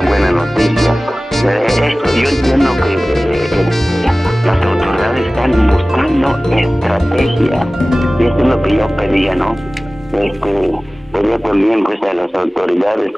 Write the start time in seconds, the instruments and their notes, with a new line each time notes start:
0.03 upright bass C2, nylon-string guitar A3 C4 F4, muted trumpet F4, cuban tres A4
0.21 nylon-string guitar D3 A3 C4 F4, cowbell
0.30 upright bass A1, muted trumpet G4
0.40 muted trumpet F4, cuban tres F5, cowbell
0.58 upright bass A#1, nylon-string guitar A3 A#3 D4, muted trumpet F4, cuban tres A4 A#4 D5, cowbell
0.76 upright bass A#1, nylon-string guitar A3 A#3 D4, trumpet E4, muted trumpet F4, cuban tres A4 A#4 D5, cowbell
0.82 trumpet D4
0.95 trumpet C4
1.12 trumpet D4
1.31 upright bass A#1, nylon-string guitar A3 A#3 D4, trumpet A#3, muted trumpet F4, cuban tres A4 A#4 D5, cowbell
1.50 trumpet C4
1.68 upright bass A#1, nylon-string guitar A3 A#3 D4, trumpet D4, muted trumpet F4, cuban tres A4 A#4 D5, cowbell
2.05 upright bass F1, nylon-string guitar D3 A3 C4 F4, cuban tres F4, muted trumpet A4, cowbell
2.23 nylon-string guitar A3 C4 F4, muted trumpet F4, cuban tres A4
2.32 upright bass C2
2.41 nylon-string guitar D3 A3 C4 F4, muted trumpet G4, cowbell
2.60 upright bass C2, nylon-string guitar A3 C4 F4, muted trumpet F4, cuban tres F5, cowbell
2.78 upright bass F2, muted trumpet D4, muted nylon-string guitar stroke, cowbell
2.96 nylon-string guitar A3 C4 F4, muted trumpet E4, cuban tres C5
3.06 upright bass C2
3.14 nylon-string guitar D3 A3 C4 F4, muted trumpet E4, cowbell
3.33 upright bass F1, muted trumpet F4, cuban tres F5, cowbell
3.51 upright bass A#1, nylon-string guitar F3 A3 D4 F4, cowbell
3.69 nylon-string guitar A3 D4 F4, muted trumpet G4, cuban tres A#4
3.80 upright bass F2
3.88 nylon-string guitar F3 A3 D4 F4, cuban tres A4, cowbell
4.06 upright bass F2, nylon-string guitar A3 D4 F4, muted trumpet A4, cuban tres F5, cowbell
4.25 upright bass A#2, muted nylon-string guitar stroke, cowbell
4.43 nylon-string guitar A3 D4 F4, trumpet D4, cuban tres A#4
4.52 upright bass F2, trumpet E4
4.61 nylon-string guitar F3 A3 D4 F4, trumpet A4, cowbell
4.80 upright bass C2, cuban tres F5
4.88 trumpet G4
4.97 upright bass F1, nylon-string guitar D3 A3 C4 F4, trumpet F4, cuban tres F4, cowbell
5.17 nylon-string guitar A3 C4 F4, trumpet E4, cuban tres A4
5.26 upright bass C2
5.35 nylon-string guitar D3 A3 C4 F4, trumpet D4, cowbell
5.53 upright bass C2, nylon-string guitar A3 C4 F4, cuban tres F5, cowbell
5.71 upright bass F2, muted nylon-string guitar stroke, cowbell
5.89 nylon-string guitar A3 C4 F4, cuban tres C5
5.99 upright bass C2
6.08 nylon-string guitar D3 A3 C4 F4, cowbell
6.26 upright bass A1, cuban tres F5, cowbell
6.44 upright bass A#1, nylon-string guitar F3 A3 D4 F4, cowbell
6.63 nylon-string guitar A3 D4 F4, cuban tres A#4
6.73 upright bass F2
6.81 nylon-string guitar F3 A3 D4 F4, cuban tres A4, cowbell
7.00 upright bass F2, nylon-string guitar A3 D4 F4, cuban tres F5, cowbell
7.18 upright bass A#2, muted nylon-string guitar stroke, cowbell, high bongo
7.36 upright bass A1, nylon-string guitar A3 D4 F4, cuban tres A#4
7.43 low bongo
7.55 upright bass G1, nylon-string guitar F3 A3 D4 F4, cowbell
7.74 upright bass F1, cuban tres F5
7.80 low bongo
7.92 upright bass F1, nylon-string guitar F2 A2 D3 A3 C4 F4, trumpet C4, cuban tres F4 C5 D5, low bongo